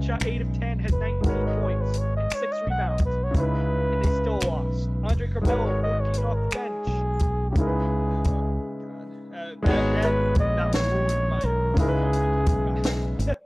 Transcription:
0.00 0.16 C#2 medium
0.00 1.19 C#3 medium
0.00 1.19 G#3 medium
0.00 1.21 D#4 medium
0.00 1.22 E4 soft
0.00 1.23 B4 medium
0.20 0.86 B1 medium
0.20 finger snap medium
0.20 closed hi-hat medium
0.88 1.21 F#1 medium
0.88 kick medium
0.88 closed hi-hat soft
0.92 1.23 B4 medium
1.21 3.29 G#3 medium
1.21 3.30 D#4 soft
1.21 3.31 F#4 medium
1.21 kick medium
1.21 closed hi-hat medium
1.25 2.26 G#1 medium
1.25 3.32 A#4 medium
1.25 3.32 B4 medium
1.25 1.48 B4 medium
1.25 3.33 C#5 medium
1.46 1.65 D#5 medium
1.63 1.83 C#5 medium
1.81 2.00 B4 medium
1.94 closed hi-hat medium
1.99 2.14 C#5 medium
2.17 2.36 D#5 medium
2.30 finger snap medium
2.30 muted fretless electric bass stroke soft
2.30 closed hi-hat medium
2.34 2.54 C#5 medium
2.52 2.67 D#5 medium
2.67 3.32 B1 medium
2.67 2.90 F#5 medium
2.88 3.03 D#5 medium
2.98 kick medium
2.98 closed hi-hat medium
3.05 3.26 B4 medium
3.24 3.43 C#5 medium
3.31 5.39 C#3 medium
3.31 5.40 G#3 medium
3.31 kick loud
3.31 closed hi-hat medium
3.35 4.36 C#2 medium
3.35 5.41 D#4 medium
3.35 5.43 E4 medium
3.39 5.44 B4 medium
3.39 5.13 B4 medium
4.03 kick medium
4.03 closed hi-hat medium
4.40 5.07 B1 medium
4.40 finger snap loud
4.40 closed hi-hat medium
5.09 5.42 F#1 medium
5.09 kick medium
5.09 closed hi-hat medium
5.42 7.50 G#3 medium
5.42 7.51 D#4 medium
5.42 7.52 F#4 medium
5.42 kick medium
5.42 closed hi-hat medium
5.46 6.47 G#1 medium
5.46 7.52 A#4 medium
5.46 5.67 B4 medium
5.46 7.53 B4 medium
5.46 7.54 C#5 medium
5.66 5.82 C#5 medium
5.83 6.02 D#5 loud
6.01 6.19 C#5 medium
6.13 closed hi-hat medium
6.18 6.37 B4 medium
6.35 6.55 A#4 medium
6.51 7.50 G#4 medium
6.51 finger snap loud
6.51 muted fretless electric bass stroke soft
6.51 closed hi-hat medium
6.87 7.53 B1 medium
7.19 kick medium
7.19 closed hi-hat medium
7.51 9.61 C#3 medium
7.51 7.59 G4 medium
7.55 8.57 C#2 medium
7.55 9.61 G#3 medium
7.55 9.63 D#4 medium
7.55 8.97 G#4 medium
7.55 kick loud
7.55 closed hi-hat medium
7.59 9.64 E4 medium
7.59 7.65 A#4 medium
7.67 9.68 B4 medium
8.24 kick medium
8.24 closed hi-hat medium
9.62 11.71 G#3 medium
9.62 11.72 D#4 medium
9.62 11.73 F#4 medium
9.62 kick loud
9.62 crash medium
9.67 10.33 G#1 loud
9.67 11.74 B3 medium
9.67 11.73 G#4 medium
9.67 11.75 C#5 medium
10.02 10.35 B4 loud
10.02 closed hi-hat medium
10.35 11.38 A#1 medium
10.35 kick loud
10.35 closed hi-hat soft
10.40 10.71 D#5 loud
10.72 11.47 C#5 loud
10.72 snare loud
10.72 closed hi-hat medium
11.09 closed hi-hat medium
11.41 11.78 B1 medium
11.41 closed hi-hat soft
11.45 11.78 A#4 medium
11.74 13.34 C#3 medium
11.74 13.34 G#3 medium
11.74 kick loud
11.74 closed hi-hat medium
11.78 12.48 C#2 medium
11.78 13.34 D#4 medium
11.78 13.34 E4 medium
11.78 13.15 G#4 medium
11.78 11.86 A#4 medium
11.88 13.34 B4 medium
12.13 closed hi-hat soft
12.46 13.14 B1 medium
12.46 kick medium
12.46 closed hi-hat medium
12.83 snare loud
12.83 closed hi-hat medium
13.19 13.34 G#1 medium
13.19 closed hi-hat medium

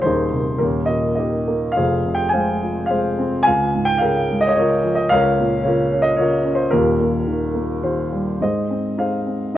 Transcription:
0.02 0.56 D#1 medium
0.02 0.58 D#2 medium
0.02 0.60 C5 medium
0.06 0.57 D#4 medium
0.06 0.57 G#4 medium
0.32 0.59 C3 soft
0.58 1.72 D#1 medium
0.58 1.73 D#2 medium
0.58 1.17 G4 soft
0.58 0.89 A#4 medium
0.62 1.44 C#4 soft
0.86 1.73 A#2 soft
0.86 1.14 D#5 medium
1.15 1.74 D#3 soft
1.15 1.72 G4 medium
1.15 1.77 D#5 medium
1.19 1.73 A#4 medium
1.48 1.76 A#3 medium
1.72 2.18 F5 medium
1.76 3.42 F1 medium
1.76 3.42 F2 medium
1.76 2.58 G#4 medium
1.76 2.32 C5 medium
2.05 3.15 C3 soft
2.15 2.30 G5 medium
2.29 2.90 G#5 medium
2.33 2.89 G#3 medium
2.33 2.89 C5 soft
2.33 2.85 F5 medium
2.63 3.44 F4 soft
2.86 3.45 F5 medium
2.90 3.45 G#3 soft
2.90 3.43 G#4 medium
2.90 3.43 C5 medium
3.19 3.46 C4 medium
3.43 3.97 F5 medium
3.43 3.83 G#5 loud
3.47 5.08 C#2 medium
3.75 4.82 G#2 soft
3.85 4.01 G5 loud
3.98 4.81 G#4 medium
3.98 4.58 A#4 medium
3.98 4.43 F5 medium
4.03 4.56 C#3 medium
4.31 5.09 G#3 soft
4.41 4.46 D#5 medium
4.47 4.50 C#5 medium
4.47 4.57 D#5 medium
4.56 5.10 C#3 medium
4.56 5.09 F4 medium
4.56 5.09 A#4 medium
4.56 4.94 C#5 medium
4.84 5.10 F3 medium
4.95 5.10 D#5 medium
5.09 6.68 C#2 medium
5.09 5.65 A#4 medium
5.09 5.62 C#5 medium
5.09 5.66 F5 loud
5.39 6.42 A#2 medium
5.63 6.18 C#3 medium
5.63 6.18 F4 medium
5.63 6.18 A#4 medium
5.63 6.05 C#5 medium
5.92 6.43 C#4 medium
6.02 6.17 D#5 medium
6.16 6.71 C#3 medium
6.16 6.69 F4 medium
6.16 6.69 A#4 medium
6.16 6.58 C#5 medium
6.44 6.71 C#4 medium
6.55 6.69 C5 medium
6.71 8.38 D#1 medium
6.71 8.37 D#2 medium
6.71 7.79 F4 medium
6.71 7.80 G4 medium
6.71 7.78 A#4 medium
7.00 8.09 A#2 medium
7.27 7.81 D#3 medium
7.54 8.38 A#3 soft
7.83 8.39 D#3 soft
7.83 8.37 F4 soft
7.83 8.37 G4 soft
7.83 8.41 C5 medium
8.12 8.40 G3 soft
8.41 9.57 G#2 medium
8.41 8.98 G#4 soft
8.41 8.98 C5 soft
8.41 9.00 D#5 medium
8.70 9.25 C4 soft
8.98 9.52 D#4 soft
8.98 9.55 G#4 soft
8.98 9.55 C5 soft
8.98 9.56 F5 medium
9.27 9.57 C4 soft
9.54 9.57 D#4 soft

